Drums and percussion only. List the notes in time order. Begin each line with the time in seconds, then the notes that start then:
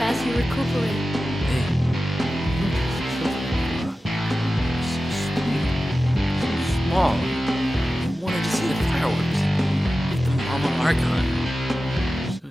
0.10 snare, clap, open hi-hat
0.36 kick
0.63 open hi-hat
1.15 snare, clap, open hi-hat
1.41 kick
1.67 open hi-hat
1.81 snare
2.20 snare, clap, open hi-hat
2.46 kick
2.72 kick, open hi-hat
3.12 snare
3.25 snare, clap, open hi-hat
3.52 kick
3.78 open hi-hat
4.31 snare, clap, open hi-hat
4.57 kick
4.84 open hi-hat
5.37 snare, clap, open hi-hat
5.63 kick
5.91 open hi-hat
6.04 snare
6.16 kick
6.42 snare, clap, open hi-hat
6.69 kick
6.95 kick, open hi-hat
7.48 snare, clap, open hi-hat
7.75 kick
8.01 open hi-hat
8.53 snare, clap, open hi-hat
8.80 kick
9.08 open hi-hat
9.59 snare, clap, open hi-hat
9.86 kick
10.12 open hi-hat
10.65 snare, clap, open hi-hat
10.91 kick
11.17 kick, open hi-hat
11.70 snare, clap
11.97 kick
12.24 open hi-hat